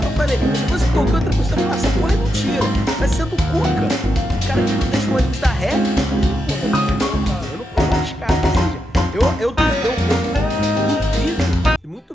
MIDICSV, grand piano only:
0, 0, Header, 1, 2, 480
1, 0, Start_track
1, 0, Tempo, 516796
1, 1218, Time_signature, 4, 2, 24, 8
1, 10922, End_track
2, 0, Start_track
2, 0, Title_t, "Grand piano"
2, 0, Program_c, 0, 0
2, 0, Note_on_c, 0, 51, 75
2, 0, Note_on_c, 0, 56, 66
2, 0, Note_on_c, 0, 60, 64
2, 0, Note_on_c, 0, 61, 68
2, 0, Note_on_c, 0, 65, 86
2, 29, Note_on_c, 0, 75, 92
2, 135, Note_off_c, 0, 51, 0
2, 137, Note_off_c, 0, 56, 0
2, 140, Note_off_c, 0, 60, 0
2, 143, Note_off_c, 0, 61, 0
2, 146, Note_off_c, 0, 65, 0
2, 253, Note_on_c, 0, 61, 16
2, 256, Note_off_c, 0, 75, 0
2, 273, Note_on_c, 0, 68, 18
2, 318, Note_off_c, 0, 61, 0
2, 328, Note_off_c, 0, 68, 0
2, 370, Note_on_c, 0, 51, 101
2, 374, Note_on_c, 0, 56, 96
2, 384, Note_on_c, 0, 60, 95
2, 384, Note_on_c, 0, 61, 93
2, 389, Note_on_c, 0, 63, 117
2, 680, Note_off_c, 0, 51, 0
2, 682, Note_off_c, 0, 56, 0
2, 687, Note_off_c, 0, 60, 0
2, 687, Note_off_c, 0, 61, 0
2, 689, Note_off_c, 0, 63, 0
2, 863, Note_on_c, 0, 51, 84
2, 869, Note_on_c, 0, 56, 75
2, 869, Note_on_c, 0, 60, 81
2, 873, Note_on_c, 0, 61, 78
2, 879, Note_on_c, 0, 68, 96
2, 955, Note_off_c, 0, 60, 0
2, 957, Note_on_c, 0, 54, 78
2, 964, Note_on_c, 0, 58, 74
2, 969, Note_on_c, 0, 60, 72
2, 974, Note_on_c, 0, 63, 73
2, 975, Note_off_c, 0, 51, 0
2, 977, Note_off_c, 0, 56, 0
2, 977, Note_on_c, 0, 65, 85
2, 979, Note_off_c, 0, 61, 0
2, 983, Note_off_c, 0, 68, 0
2, 1361, Note_off_c, 0, 54, 0
2, 1365, Note_off_c, 0, 58, 0
2, 1367, Note_off_c, 0, 60, 0
2, 1370, Note_off_c, 0, 63, 0
2, 1371, Note_off_c, 0, 65, 0
2, 1453, Note_on_c, 0, 58, 101
2, 1454, Note_on_c, 0, 54, 112
2, 1458, Note_on_c, 0, 60, 95
2, 1460, Note_on_c, 0, 63, 97
2, 1465, Note_on_c, 0, 65, 115
2, 1687, Note_off_c, 0, 54, 0
2, 1687, Note_off_c, 0, 58, 0
2, 1689, Note_off_c, 0, 60, 0
2, 1690, Note_off_c, 0, 63, 0
2, 1693, Note_off_c, 0, 65, 0
2, 1815, Note_on_c, 0, 54, 91
2, 1819, Note_on_c, 0, 58, 79
2, 1827, Note_on_c, 0, 60, 79
2, 1834, Note_on_c, 0, 65, 94
2, 1836, Note_on_c, 0, 63, 83
2, 2052, Note_off_c, 0, 54, 0
2, 2054, Note_off_c, 0, 58, 0
2, 2058, Note_off_c, 0, 60, 0
2, 2061, Note_off_c, 0, 65, 0
2, 2062, Note_off_c, 0, 63, 0
2, 2160, Note_on_c, 0, 63, 19
2, 2183, Note_on_c, 0, 65, 21
2, 2233, Note_off_c, 0, 63, 0
2, 2245, Note_off_c, 0, 65, 0
2, 2292, Note_on_c, 0, 54, 92
2, 2296, Note_on_c, 0, 58, 83
2, 2301, Note_on_c, 0, 60, 83
2, 2308, Note_on_c, 0, 63, 79
2, 2308, Note_on_c, 0, 65, 98
2, 2424, Note_on_c, 0, 84, 109
2, 2602, Note_off_c, 0, 54, 0
2, 2604, Note_off_c, 0, 58, 0
2, 2606, Note_off_c, 0, 60, 0
2, 2610, Note_off_c, 0, 63, 0
2, 2610, Note_off_c, 0, 65, 0
2, 2655, Note_off_c, 0, 84, 0
2, 2672, Note_on_c, 0, 82, 82
2, 2774, Note_on_c, 0, 54, 72
2, 2781, Note_on_c, 0, 60, 62
2, 2785, Note_on_c, 0, 58, 68
2, 2788, Note_on_c, 0, 63, 64
2, 2790, Note_on_c, 0, 65, 79
2, 2927, Note_off_c, 0, 54, 0
2, 2931, Note_off_c, 0, 60, 0
2, 2933, Note_off_c, 0, 58, 0
2, 2935, Note_off_c, 0, 63, 0
2, 2936, Note_off_c, 0, 65, 0
2, 3025, Note_on_c, 0, 63, 17
2, 3044, Note_on_c, 0, 65, 19
2, 3081, Note_off_c, 0, 63, 0
2, 3090, Note_off_c, 0, 65, 0
2, 3113, Note_off_c, 0, 82, 0
2, 3156, Note_on_c, 0, 77, 81
2, 3373, Note_on_c, 0, 54, 93
2, 3373, Note_on_c, 0, 58, 83
2, 3379, Note_on_c, 0, 60, 82
2, 3381, Note_off_c, 0, 77, 0
2, 3383, Note_on_c, 0, 63, 83
2, 3390, Note_on_c, 0, 78, 109
2, 3391, Note_on_c, 0, 65, 102
2, 3607, Note_off_c, 0, 58, 0
2, 3608, Note_off_c, 0, 54, 0
2, 3611, Note_off_c, 0, 60, 0
2, 3613, Note_off_c, 0, 63, 0
2, 3617, Note_off_c, 0, 65, 0
2, 3745, Note_on_c, 0, 58, 67
2, 3747, Note_on_c, 0, 54, 75
2, 3753, Note_on_c, 0, 60, 72
2, 3757, Note_on_c, 0, 63, 68
2, 3764, Note_on_c, 0, 65, 81
2, 3833, Note_off_c, 0, 78, 0
2, 3869, Note_on_c, 0, 77, 85
2, 3977, Note_off_c, 0, 58, 0
2, 3979, Note_off_c, 0, 54, 0
2, 3982, Note_off_c, 0, 60, 0
2, 3984, Note_off_c, 0, 63, 0
2, 3987, Note_off_c, 0, 65, 0
2, 4098, Note_off_c, 0, 77, 0
2, 4099, Note_on_c, 0, 63, 17
2, 4119, Note_on_c, 0, 66, 18
2, 4163, Note_off_c, 0, 63, 0
2, 4173, Note_off_c, 0, 66, 0
2, 4224, Note_on_c, 0, 54, 112
2, 4232, Note_on_c, 0, 58, 102
2, 4236, Note_on_c, 0, 60, 99
2, 4241, Note_on_c, 0, 63, 103
2, 4242, Note_on_c, 0, 65, 119
2, 4528, Note_off_c, 0, 54, 0
2, 4532, Note_off_c, 0, 58, 0
2, 4534, Note_off_c, 0, 60, 0
2, 4537, Note_off_c, 0, 63, 0
2, 4537, Note_off_c, 0, 65, 0
2, 4709, Note_on_c, 0, 54, 86
2, 4715, Note_on_c, 0, 58, 81
2, 4721, Note_on_c, 0, 60, 81
2, 4722, Note_on_c, 0, 63, 81
2, 4728, Note_on_c, 0, 65, 95
2, 4855, Note_off_c, 0, 54, 0
2, 4858, Note_off_c, 0, 58, 0
2, 4861, Note_off_c, 0, 60, 0
2, 4862, Note_off_c, 0, 63, 0
2, 4865, Note_off_c, 0, 65, 0
2, 4962, Note_on_c, 0, 63, 21
2, 4982, Note_on_c, 0, 65, 23
2, 5009, Note_off_c, 0, 63, 0
2, 5019, Note_off_c, 0, 65, 0
2, 5305, Note_on_c, 0, 56, 107
2, 5312, Note_on_c, 0, 60, 99
2, 5318, Note_on_c, 0, 61, 102
2, 5322, Note_on_c, 0, 63, 98
2, 5326, Note_on_c, 0, 65, 127
2, 5533, Note_off_c, 0, 56, 0
2, 5537, Note_off_c, 0, 60, 0
2, 5540, Note_off_c, 0, 61, 0
2, 5542, Note_off_c, 0, 63, 0
2, 5544, Note_off_c, 0, 65, 0
2, 5672, Note_on_c, 0, 56, 89
2, 5674, Note_on_c, 0, 60, 82
2, 5678, Note_on_c, 0, 61, 85
2, 5682, Note_on_c, 0, 63, 83
2, 5688, Note_on_c, 0, 65, 100
2, 5900, Note_off_c, 0, 56, 0
2, 5901, Note_off_c, 0, 60, 0
2, 5904, Note_off_c, 0, 61, 0
2, 5905, Note_off_c, 0, 63, 0
2, 5908, Note_off_c, 0, 65, 0
2, 6024, Note_on_c, 0, 63, 19
2, 6046, Note_on_c, 0, 65, 21
2, 6085, Note_off_c, 0, 63, 0
2, 6096, Note_off_c, 0, 65, 0
2, 6151, Note_on_c, 0, 56, 92
2, 6155, Note_on_c, 0, 60, 83
2, 6159, Note_on_c, 0, 61, 84
2, 6166, Note_on_c, 0, 63, 85
2, 6172, Note_on_c, 0, 65, 99
2, 6254, Note_on_c, 0, 87, 115
2, 6450, Note_off_c, 0, 56, 0
2, 6453, Note_off_c, 0, 60, 0
2, 6455, Note_off_c, 0, 61, 0
2, 6458, Note_off_c, 0, 63, 0
2, 6461, Note_off_c, 0, 65, 0
2, 6489, Note_off_c, 0, 87, 0
2, 6517, Note_on_c, 0, 85, 84
2, 6616, Note_on_c, 0, 56, 74
2, 6616, Note_on_c, 0, 60, 64
2, 6625, Note_on_c, 0, 61, 67
2, 6627, Note_on_c, 0, 63, 67
2, 6627, Note_on_c, 0, 68, 75
2, 6768, Note_off_c, 0, 56, 0
2, 6768, Note_off_c, 0, 60, 0
2, 6772, Note_off_c, 0, 61, 0
2, 6773, Note_off_c, 0, 63, 0
2, 6773, Note_off_c, 0, 68, 0
2, 6866, Note_on_c, 0, 63, 17
2, 6879, Note_on_c, 0, 68, 18
2, 6920, Note_off_c, 0, 63, 0
2, 6927, Note_off_c, 0, 68, 0
2, 6954, Note_off_c, 0, 85, 0
2, 7214, Note_on_c, 0, 82, 88
2, 7218, Note_on_c, 0, 75, 97
2, 7218, Note_on_c, 0, 78, 93
2, 7223, Note_on_c, 0, 63, 95
2, 7223, Note_on_c, 0, 66, 94
2, 7224, Note_on_c, 0, 61, 94
2, 7300, Note_off_c, 0, 82, 0
2, 7302, Note_off_c, 0, 75, 0
2, 7302, Note_off_c, 0, 78, 0
2, 7305, Note_off_c, 0, 63, 0
2, 7305, Note_off_c, 0, 66, 0
2, 7306, Note_off_c, 0, 61, 0
2, 7343, Note_on_c, 0, 78, 96
2, 7351, Note_on_c, 0, 66, 95
2, 7352, Note_on_c, 0, 63, 91
2, 7353, Note_on_c, 0, 75, 94
2, 7353, Note_on_c, 0, 82, 94
2, 7359, Note_on_c, 0, 61, 94
2, 7415, Note_off_c, 0, 78, 0
2, 7420, Note_off_c, 0, 63, 0
2, 7420, Note_off_c, 0, 66, 0
2, 7421, Note_off_c, 0, 75, 0
2, 7421, Note_off_c, 0, 82, 0
2, 7424, Note_off_c, 0, 61, 0
2, 7694, Note_on_c, 0, 82, 98
2, 7699, Note_on_c, 0, 78, 95
2, 7703, Note_on_c, 0, 75, 100
2, 7705, Note_on_c, 0, 63, 89
2, 7706, Note_on_c, 0, 61, 92
2, 7706, Note_on_c, 0, 66, 89
2, 7779, Note_off_c, 0, 82, 0
2, 7782, Note_off_c, 0, 78, 0
2, 7785, Note_off_c, 0, 75, 0
2, 7786, Note_off_c, 0, 61, 0
2, 7786, Note_off_c, 0, 63, 0
2, 7786, Note_off_c, 0, 66, 0
2, 7828, Note_on_c, 0, 61, 92
2, 7831, Note_on_c, 0, 78, 92
2, 7832, Note_on_c, 0, 63, 93
2, 7833, Note_on_c, 0, 66, 90
2, 7839, Note_on_c, 0, 75, 92
2, 7840, Note_on_c, 0, 82, 88
2, 7897, Note_off_c, 0, 61, 0
2, 7899, Note_off_c, 0, 78, 0
2, 7900, Note_off_c, 0, 63, 0
2, 7901, Note_off_c, 0, 66, 0
2, 7904, Note_off_c, 0, 75, 0
2, 7905, Note_off_c, 0, 82, 0
2, 7931, Note_on_c, 0, 63, 92
2, 7937, Note_on_c, 0, 60, 91
2, 7937, Note_on_c, 0, 65, 92
2, 7957, Note_on_c, 0, 84, 94
2, 7961, Note_on_c, 0, 81, 89
2, 7962, Note_on_c, 0, 77, 94
2, 8017, Note_off_c, 0, 63, 0
2, 8021, Note_off_c, 0, 60, 0
2, 8021, Note_off_c, 0, 65, 0
2, 8033, Note_off_c, 0, 84, 0
2, 8035, Note_off_c, 0, 81, 0
2, 8036, Note_off_c, 0, 77, 0
2, 8312, Note_on_c, 0, 63, 91
2, 8312, Note_on_c, 0, 65, 86
2, 8318, Note_on_c, 0, 60, 92
2, 8333, Note_on_c, 0, 77, 86
2, 8334, Note_on_c, 0, 84, 88
2, 8338, Note_on_c, 0, 81, 85
2, 8379, Note_off_c, 0, 63, 0
2, 8380, Note_off_c, 0, 65, 0
2, 8383, Note_off_c, 0, 60, 0
2, 8392, Note_off_c, 0, 77, 0
2, 8393, Note_off_c, 0, 84, 0
2, 8395, Note_off_c, 0, 81, 0
2, 8558, Note_on_c, 0, 63, 91
2, 8558, Note_on_c, 0, 65, 91
2, 8559, Note_on_c, 0, 60, 90
2, 8570, Note_on_c, 0, 81, 94
2, 8571, Note_on_c, 0, 84, 93
2, 8576, Note_on_c, 0, 77, 94
2, 8623, Note_off_c, 0, 63, 0
2, 8623, Note_off_c, 0, 65, 0
2, 8624, Note_off_c, 0, 60, 0
2, 8630, Note_off_c, 0, 81, 0
2, 8631, Note_off_c, 0, 84, 0
2, 8633, Note_off_c, 0, 77, 0
2, 8898, Note_on_c, 0, 55, 82
2, 8899, Note_on_c, 0, 58, 77
2, 8905, Note_on_c, 0, 60, 74
2, 8912, Note_on_c, 0, 61, 74
2, 8919, Note_on_c, 0, 65, 88
2, 9127, Note_off_c, 0, 55, 0
2, 9128, Note_off_c, 0, 58, 0
2, 9131, Note_off_c, 0, 60, 0
2, 9134, Note_off_c, 0, 61, 0
2, 9138, Note_off_c, 0, 65, 0
2, 9261, Note_on_c, 0, 55, 68
2, 9271, Note_on_c, 0, 58, 62
2, 9275, Note_on_c, 0, 60, 63
2, 9280, Note_on_c, 0, 61, 58
2, 9281, Note_on_c, 0, 65, 72
2, 9409, Note_off_c, 0, 55, 0
2, 9413, Note_off_c, 0, 58, 0
2, 9415, Note_off_c, 0, 60, 0
2, 9418, Note_off_c, 0, 61, 0
2, 9419, Note_off_c, 0, 65, 0
2, 9495, Note_on_c, 0, 55, 69
2, 9502, Note_on_c, 0, 58, 66
2, 9510, Note_on_c, 0, 60, 62
2, 9512, Note_on_c, 0, 61, 62
2, 9516, Note_on_c, 0, 63, 77
2, 9601, Note_off_c, 0, 58, 0
2, 9608, Note_off_c, 0, 60, 0
2, 9609, Note_off_c, 0, 55, 0
2, 9610, Note_on_c, 0, 51, 69
2, 9612, Note_on_c, 0, 56, 63
2, 9615, Note_on_c, 0, 58, 65
2, 9617, Note_off_c, 0, 61, 0
2, 9619, Note_off_c, 0, 63, 0
2, 9622, Note_on_c, 0, 60, 63
2, 9622, Note_on_c, 0, 67, 74
2, 9905, Note_off_c, 0, 51, 0
2, 9906, Note_off_c, 0, 56, 0
2, 9907, Note_off_c, 0, 58, 0
2, 9911, Note_off_c, 0, 60, 0
2, 9911, Note_off_c, 0, 67, 0
2, 9975, Note_on_c, 0, 56, 78
2, 9976, Note_on_c, 0, 51, 85
2, 9984, Note_on_c, 0, 58, 77
2, 9991, Note_on_c, 0, 60, 79
2, 9996, Note_on_c, 0, 67, 97
2, 10125, Note_off_c, 0, 56, 0
2, 10126, Note_off_c, 0, 51, 0
2, 10130, Note_off_c, 0, 58, 0
2, 10133, Note_off_c, 0, 60, 0
2, 10136, Note_off_c, 0, 67, 0
2, 10222, Note_on_c, 0, 60, 17
2, 10242, Note_on_c, 0, 67, 19
2, 10276, Note_off_c, 0, 60, 0
2, 10286, Note_off_c, 0, 67, 0
2, 10332, Note_on_c, 0, 51, 75
2, 10337, Note_on_c, 0, 56, 73
2, 10338, Note_on_c, 0, 58, 74
2, 10346, Note_on_c, 0, 60, 75
2, 10347, Note_on_c, 0, 70, 91
2, 10646, Note_off_c, 0, 51, 0
2, 10648, Note_off_c, 0, 56, 0
2, 10649, Note_off_c, 0, 58, 0
2, 10653, Note_off_c, 0, 60, 0
2, 10653, Note_off_c, 0, 70, 0
2, 10809, Note_on_c, 0, 49, 87
2, 10815, Note_on_c, 0, 55, 80
2, 10821, Note_on_c, 0, 58, 75
2, 10824, Note_on_c, 0, 60, 78
2, 10832, Note_on_c, 0, 65, 93
2, 10922, Note_off_c, 0, 49, 0
2, 10922, Note_off_c, 0, 55, 0
2, 10922, Note_off_c, 0, 58, 0
2, 10922, Note_off_c, 0, 60, 0
2, 10922, Note_off_c, 0, 65, 0
2, 10922, End_track
0, 0, End_of_file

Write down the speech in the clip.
que eu falei. Se fosse qualquer outra pessoa, eu falar, essa porra é mentira. Mas sendo o Cuca, um cara que não deixa o ônibus dar ré, aí, porra, não tem como. Eu não, eu não descarto que seja. Eu, eu, eu, eu duvido muito